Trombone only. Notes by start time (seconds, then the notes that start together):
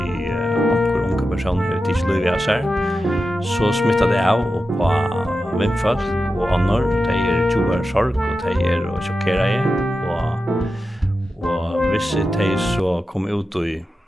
0.08 A3
0.15 A#3
1.52 A3
1.81 A#3
1.93 C4
2.21 A3
2.62 G3
3.05 F3
3.45 A#3
4.85 A3
5.12 A#3
5.25 C4
5.43 G3
5.53 A3
5.94 G3
6.34 F3
6.76 A#3
8.14 A3
8.43 A#3
8.56 C4
8.83 G3
11.41 C4
11.68 C4
12.10 D#3
12.24 F3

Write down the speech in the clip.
uh, anker unge personer hei tids løyvi av seg, så smittar det av och på vindfolk och annor, det är ju bara sorg, och de er och sjokkerer och och hvis de så kom ut i